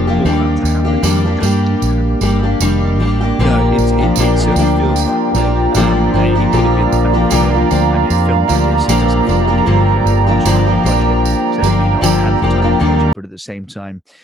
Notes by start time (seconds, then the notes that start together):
Already playing: F1
0.07 F3 A#3 D4 G4
0.25 D#2 D#3 G3 A#3 D4 G4, tambourine
0.63 D#2, tambourine
0.85 A#3 D4 G4
1.03 F2 D#3 G3 A#3 D4 G4, tambourine
1.25 A#3 D4 G4
1.40 G2 G3 A#3 D4 G4, tambourine
1.82 A#1, tambourine
2.21 G1 G3 A#3 D4 G4, tambourine
2.43 A#3 D4 G4
2.60 F1 D#3 G3 A#3 D4 G4, tambourine
2.99 A1 G3 A#3 D4 G4
3.21 A#3 D4 G4
3.39 A#1 A#2 D3 F3 A#3 D4 F4 G4 D5 G5 A#5
3.78 A#1, tambourine
4.00 F3 A#3 D4 G4
4.16 A#1 A#2 D3 F3 A#3 D4, tambourine
4.20 G4
4.40 F3 A#3 D4 G4
4.56 D2 F3 A#3 D4 G4, tambourine
4.96 tambourine
5.35 A#1 F3 A#3 D4 G4, tambourine
5.75 A1 D3 F3 A#3 D4 G4, tambourine
6.14 G1 F3 A#3 D4 G4
6.35 F3 A#3 D4 G4
6.52 A#1 A#2 D3 F3 A#3 D4 G4 F5, tambourine
6.92 A#1, tambourine
7.13 F3 A#3 D4 G4
7.30 C2 A#2 D3 F3 A#3 D4 G4, tambourine
7.53 F3 A#3 D4 G4
7.70 D2 F3 A#3 D4 G4, tambourine
8.10 F2, tambourine
8.48 D2 F3 A#3 D4 G4, tambourine
8.88 A#1 A#2 D3 F3 A#3 D4 G4, tambourine
9.26 F1 F3 A#3 D4 G4, tambourine
9.47 F3 A#3 D4 G4
9.66 G1 G2 D3 F3 A#3 D4 G4 G5
10.06 G1, tambourine
10.27 F3 A#3 D4 G4
10.45 G1 G2 D3 F3 A#3 D4 G4, tambourine
10.66 F3 A#3 D4 G4
10.83 A#1 F3 A#3 D4 G4, tambourine
11.25 tambourine
11.62 G1 F3 A#3 D4 G4, tambourine
12.01 G1 G2 D3 F3 A#3 D4 G4, tambourine
12.42 F1 F3 A#3 D4 G4
12.62 F3 A#3 D4 G4
12.79 D#2 D#3 G3 A#3 D4 G4 A#5